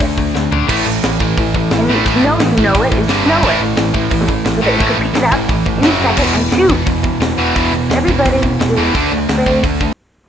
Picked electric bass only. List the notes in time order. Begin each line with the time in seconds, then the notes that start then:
0.00 D2
0.17 D2
0.34 D2
0.51 D2
0.68 A1
0.86 A1
1.05 A1
1.20 A1
1.37 A1
1.72 A1
1.90 A1
2.05 A1
2.23 A1
2.38 A1
2.57 A1
2.74 A1
2.92 A1
3.08 G1
3.26 G1
3.42 A1
3.60 A1
3.77 A1
3.94 A1
4.11 A1
4.45 A1
4.64 A1
4.80 A1
4.97 A1
5.14 A1
5.31 A1
5.49 A1
5.66 G#1
5.82 F#1
6.00 F#1
6.17 E1
6.34 E1
6.52 E1
6.69 E1
6.86 E1
7.20 E1
7.39 E1
7.56 E1
7.72 E1
7.90 E1
8.08 E1
8.25 E1
8.43 E1
8.60 E1
8.77 E1
8.95 D2
9.12 D2
9.29 D2
9.46 D2
9.63 D2